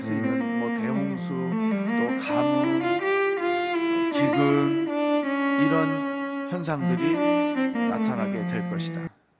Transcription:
X:1
M:3/4
L:1/16
Q:1/4=80
K:Dm
V:1 name="Cello"
A,, C B,2 A, G, F,2 A, G, B, C | D2 E F G2 F2 E2 D F | E2 D2 ^C6 z2 | F, E D2 C B, A, G, F,2 E,2 |]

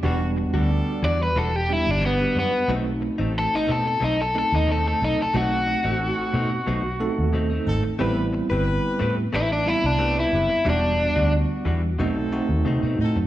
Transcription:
X:1
M:4/4
L:1/16
Q:1/4=90
K:Em
V:1 name="Overdriven electric guitar"
z6 d B A G E D B,2 B,2 | z4 A ^D A A D A A D A A D A | F12 z4 | z8 E D E D2 E3 |
D4 z12 |]
V:2 name="Horn section"
[G,DF]2 z [G,DA]4 z6 z [G,DF] z | [C^DA]2 z [CDA]4 z6 z [CDA] z | [C^DA]2 z [CDA]4 z6 z [CDA] z | [CGB]2 z [GB]4 z6 z [CGB] z |
[DFG]2 z [DF]4 z [C^DA]4- [CDA] z [CDA] z |]
V:3 name="Clean electric guitar"
[E,G,DF] z2 [G,DF] z2 [E,G,DF] z [E,G,DF] z3 [E,G,DF] [G,DF] z2 | [B,,A,C^D] z2 [A,CD] z2 [B,,A,CD] z [B,,A,CD] z3 [B,,A,CD] [A,CD] z2 | [B,,A,C^D] z2 [A,CD] z2 [B,,A,CD] z [B,,A,CD] z3 [B,,A,CD] [A,CD] z2 | [A,CGB] z2 [CGB] z2 [A,CGB] z [A,CGB] z3 [A,CGB] [CGB] z2 |
[E,G,DF] z2 [G,DF] z2 [E,G,DF] z [B,,A,C^D] z3 [B,,A,CD] [A,CD] z2 |]
V:4 name="Tine electric piano"
[G,B,DF]8 z2 [G,B,DG]6 | [A,C^DF]8 z2 [A,CDA]6 | [A,C^DF]8 z2 [A,CDA]6 | [G,B,CE]8 z2 [G,B,CE]6 |
[G,B,DF]8 [A,C^DF]2 [A,CDF]6 |]
V:5 name="Fingered electric bass" clef=bass
E,,,3 D,,2 z E,,2 E,,,3 G,,,3 F,, z | B,,,3 A,,,2 z B,,2 B,,,3 ^D,,3 B,,, z | B,,,3 A,,,2 z B,,2 B,,,3 ^D,,3 ^G,,, z | A,,,3 G,,,2 z A,,2 A,,,3 C,,3 F,,, z |
E,,,3 D,,2 z E,,2 B,,,3 ^D,, C, B,, A,, F,, |]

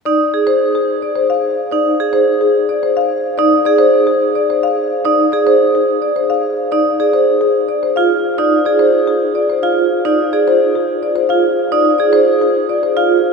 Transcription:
X:1
M:3/4
L:1/16
Q:1/4=108
K:Fdor
V:1 name="Marimba"
d z2 c z A z d c f z2 | d z2 c z A z d c f z2 | d z d c z A z d c f z2 | d z d c z A z d c f z2 |
d z d c z A z d c f z2 | d z d c z A z d c f z2 | d z d c z A z d c f z2 | d z d c z A z d c f z2 |]
V:2 name="Vibraphone"
E z A z8 z | E z A z8 z | E z A z8 z | E z A z8 z |
E z A z6 F z2 | E z A z6 F z2 | E z A z6 F z2 | E z A z6 F z2 |]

